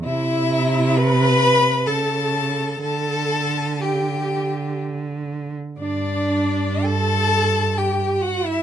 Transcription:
X:1
M:3/4
L:1/16
Q:1/4=62
K:G
V:1 name="Violin"
e4 b4 a4 | a4 g4 z4 | d4 a4 g2 f e |]
V:2 name="Viola"
E4 B4 A4 | A4 G4 z4 | D4 A4 G2 F E |]
V:3 name="Violin"
E4 B4 A4 | A4 G4 z4 | D4 A4 G2 F E |]
V:4 name="Cello" clef=bass
C,8 ^C,4 | D,12 | G,,12 |]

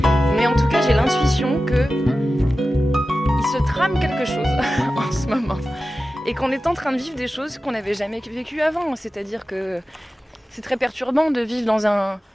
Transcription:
X:1
M:4/4
L:1/16
Q:1/4=88
K:C#dor
V:1 name="Grand piano"
[Begb]2 [Aa]2 [Gdeg]2 [Ff]2 z8 | z d' c' a b3 f e ^e f g a c' z2 | z f g a b a g f e G B d e f g a | b a g f e G B d e g a f e2 z2 |]
V:2 name="Tine electric piano"
[D,G,CFB]3 z [D,G,CFB]3 z [D,G,CFB]2 z [D,G,CFA]3 z [D,G,CFB]- | [D,G,CFB] z [D,G,CFB]3 z [D,G,CFc]2 z [D,G,CFB]3 z [D,G,CFc]2 z | [D,G,CFB]3 z [D,G,CFB]3 z [D,G,CFG]2 z [D,G,CFB]3 z [D,G,CFB]- | [D,G,CFB] z [D,G,CFB]3 z [D,G,CFB]2 z [D,G,CFB]3 z [D,G,CFB]2 z |]
V:3 name="Fingered electric bass" clef=bass
C,,2 z C,, z C,, z C,, z2 C,, z C,2 B,,, z | C,,2 z C,, z C,, z C,, z2 C,, z C,2 B,,, z | C,,2 z C,, z C,, z C,, z2 C,, z C,2 B,,, z | C,,2 z C,, z C,, z C,, z2 C,, z G,,, A,,, B,,, C,, |]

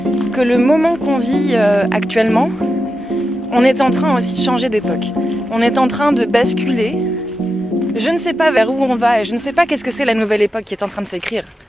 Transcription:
X:1
M:4/4
L:1/16
Q:"Swing 16ths" 1/4=94
K:Db
V:1 name="FM electric piano"
[A,CDF] z2 [A,CDF]3 [A,CDF]2 [G,B,EG]3 [G,B,EG] z2 [G,B,EG] z | [A,CDF] z2 [A,CDF]3 [A,CDF]2 [G,B,DF]3 [G,B,DF] z2 [G,B,DF] z | [A,CDF] z2 [A,CDF]3 [A,CDF]2 [G,B,EG]3 [G,B,EG] z2 [G,B,EG] z | [A,CDF]16 |]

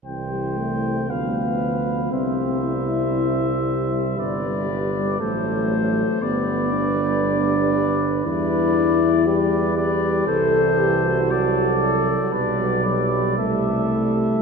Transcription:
X:1
M:4/4
L:1/8
Q:1/4=117
K:C
V:1 name="Trumpet"
g4 f4 | e8 | d4 c4 | d8 |
[K:Ador] d4 d2 d2 | c4 d4 | d2 d2 e4 |]
V:2 name="Flugelhorn"
c4 B4 | c8 | B4 A4 | B8 |
[K:Ador] B4 B2 B2 | A4 A4 | B2 B2 A4 |]
V:3 name="French horn"
z G, A,2 B,4 | C2 E6 | z G, G,2 A,4 | B,2 D6 |
[K:Ador] E4 G2 G2 | A z G F4- F | z F, G,2 A,4 |]
V:4 name="Trombone" clef=bass
E,4 F,4 | G,8- | G,4 ^F,4 | G,8 |
[K:Ador] G,4 G,2 G,2 | E,4 F,4 | G,2 G,2 G,4 |]
V:5 name="Tuba" clef=bass
C,,4 D,,4 | C,,8 | G,,,4 A,,,4 | G,,,8 |
[K:Ador] E,,8 | C,,8 | B,,,4 C,,4 |]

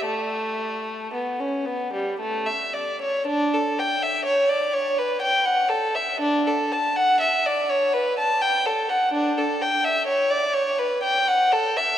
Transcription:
X:1
M:3/4
L:1/16
Q:1/4=62
K:Amix
V:1 name="Violin"
A,4 B, C B, G, A, e d c | D A g e c d c B g f A e | D A a f e d c B a g A f | D A g e c d c B g f A e |]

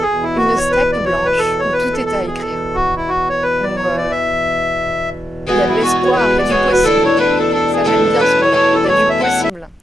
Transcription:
X:1
M:4/4
L:1/16
Q:"Swing" 1/4=176
K:Emix
V:1 name="Accordion"
G2 E2 F2 c2 B2 d2 c2 B2 | A2 c2 B2 A2 A2 G2 A4 | F2 E2 F2 c2 B2 d2 c2 d2 | e12 z4 |
G2 E2 F2 c3/2 c/2 B2 d2 c2 B2 | A2 c2 B2 A2 A2 G2 A4 | B2 c2 c2 A3/2 d/2 c2 e2 f2 e3/2 z/2 |]
V:2 name="Twelve-string acoustic guitar"
z16 | z16 | z16 | z16 |
[E,G,B,F]2 [G,B,F]2 [E,G,B,F]2 [G,B,F]2 [E,G,B,F]4 [E,G,B,F]2 [G,B,F]2 | [D,,A,,D,A,DE]2 [D,A,DE]2 [D,,A,,D,A,DE]2 [D,A,DE]2 [D,A,DE]4 [D,,A,,D,A,DE]2 [D,A,DE]2 | [A,,E,A,CE]2 [A,CE]2 [A,,E,A,CE]2 [A,CE]2 [E,A,CE]4 [A,,E,A,CE]2 [A,CE]2 |]
V:3 name="Harmonium" clef=bass
[E,,B,,]16- | [E,,B,,]16- | [E,,B,,]16- | [E,,B,,]16 |
[E,,B,,]16- | [E,,B,,]16- | [E,,B,,]16 |]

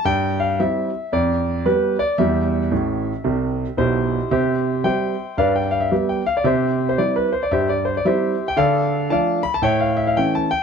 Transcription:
X:1
M:4/4
L:1/16
Q:"Swing" 1/4=113
K:C
V:1 name="Grand piano"
g2 f2 e4 d4 B2 d2 | e12 [EGc]4 | [Gce]4 [ceg]4 [Bdf] g f e2 g f d | [Gce]3 c d B c d [Gce] d c d [Gce]3 g |
[Adf]4 [dfa]2 b a [^ceg] f e f g a g2 |]
V:2 name="Grand piano" clef=bass
G,,4 [G,CE]4 F,,4 [G,B,G]4 | [E,,G,]4 [A,,,A,,]4 [C,,C,]4 [B,,,B,,]4 | C,4 [G,CG]4 G,,4 [G,B,G]4 | C,4 [G,CE]4 G,,4 [G,CE]4 |
D,4 [F,A,D]4 A,,4 [E,A,^C]4 |]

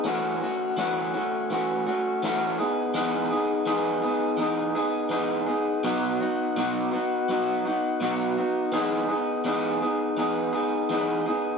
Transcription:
X:1
M:4/4
L:1/8
Q:"Swing 16ths" 1/4=83
K:E
V:1 name="Clean electric guitar"
[E,A,CF] [A,CF] [E,A,CF] [A,CF] [E,A,CF] [A,CF] [E,A,CF] [B,DG] | [E,B,DG] [B,DG] [E,B,DG] [B,DG] [E,B,DG] [B,DG] [E,B,DG] [B,DG] | [B,,F,B,DF] [B,DF] [B,,F,B,DF] [B,DF] [F,B,DF] [B,DF] [B,,F,B,DF] [B,DF] | [E,B,DG] [B,DG] [E,B,DG] [B,DG] [E,B,DG] [B,DG] [E,B,DG] [B,DG] |]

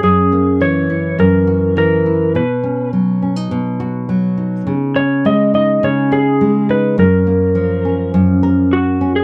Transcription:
X:1
M:4/4
L:1/16
Q:1/4=104
K:F#
V:1 name="Electric slide guitar"
G4 c4 A4 A4 | B4 z12 | z2 c2 d2 d2 c2 G4 B2 | A8 z4 F3 G |]
V:2 name="Nylon-string guitar"
F,,2 A,2 =E,2 =E2 F,,2 F2 E,2 E2 | B,,2 C2 F,2 C D B,,2 F2 F,2 D2 | C,2 C2 G,2 D2 C,2 G2 G,2 D2 | F,,2 A,2 E,2 C2 F,,2 A4 C2 |]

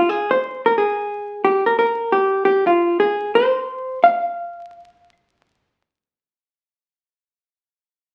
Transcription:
X:1
M:4/4
L:1/8
Q:"Swing" 1/4=177
K:Fm
V:1 name="Hollow-body jazz guitar"
A c2 B A4 | G B B2 G2 G F- | F A2 c4 f- | f6 z2 |
z8 | z8 |]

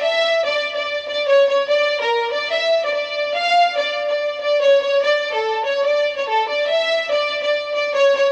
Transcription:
X:1
M:4/4
L:1/16
Q:1/4=144
K:Dm
V:1 name="Violin section"
e4 d3 d3 d2 ^c2 c2 | d3 B3 d2 e3 d d4 | f4 d3 d3 d2 ^c2 c2 | d3 A3 ^c2 d3 c A2 d2 |
e4 d3 d3 d2 ^c2 c2 |]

